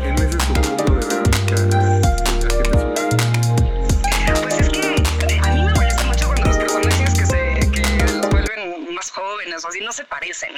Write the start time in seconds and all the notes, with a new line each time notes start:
Already playing: C2 D#3 G#3 A#3 D#4 G4 A#4 G5
0.17 kick, open hi-hat
0.32 closed hi-hat
0.41 clap
0.55 D#4 G4 G#4 A#4 F5, finger snap, kick, closed hi-hat
0.64 F5, clap, open hi-hat
0.79 D#4 G4 G#4 D5, closed hi-hat
0.87 G1 G3 D4 F4 G4 A#4, kick
1.02 open hi-hat
1.10 D4 F4 G4 A#4, open hi-hat
1.25 G2, kick, closed hi-hat
1.33 clap
1.48 finger snap, closed hi-hat
1.57 open hi-hat
1.71 G5, closed hi-hat
1.80 G5
2.03 D1 F5, kick, open hi-hat
2.18 closed hi-hat
2.27 clap
2.41 closed hi-hat
2.50 D5, finger snap, open hi-hat
2.65 finger snap, closed hi-hat
2.73 A#1 D#3 G#3 C4 D#4 F4 G#4 A#4, kick
2.88 G#5
2.96 D#4 F4 G#4 A#4 F5, open hi-hat
3.11 A#2, closed hi-hat
3.20 clap
3.34 finger snap, closed hi-hat
3.43 open hi-hat
3.58 kick, closed hi-hat
3.66 F1
3.89 kick, open hi-hat
4.04 G#5, closed hi-hat
4.13 clap
4.27 D#4 F4 G#4 A#4 D#5, finger snap, kick, closed hi-hat
4.36 clap, open hi-hat
4.51 D#4 F4 G#4 D5, closed hi-hat
4.59 D#1 G3 A#3 D4 D#4 G4 A#4, kick
4.74 D5, open hi-hat
4.82 D4 D#4 G4 A#4, open hi-hat
4.97 D#2, kick, closed hi-hat
5.06 clap
5.20 finger snap, closed hi-hat
5.29 open hi-hat
5.44 G5, closed hi-hat
5.52 G5
5.75 A#1 F5, kick, open hi-hat
5.90 closed hi-hat
5.99 clap
6.13 closed hi-hat
6.22 finger snap, open hi-hat
6.37 finger snap, closed hi-hat
6.45 F1 G#3 D#4 G4 G#4 A#4 D#5, kick
6.60 D#5
6.68 D#4 G4 G#4 A#4, open hi-hat
6.83 F2 G#3, closed hi-hat
6.92 clap
7.00 A#4
7.06 finger snap, closed hi-hat
7.15 open hi-hat
7.30 C5, kick, closed hi-hat
7.38 C2
7.61 kick, open hi-hat
7.76 closed hi-hat
7.85 clap
7.99 D#4 G4 G#4 A#4 F5, finger snap, kick, closed hi-hat
8.08 F5, clap, open hi-hat
8.23 D#4 G4 G#4 D5, closed hi-hat
8.31 G1 G3 A#3 D4 F4 G4 A#4, kick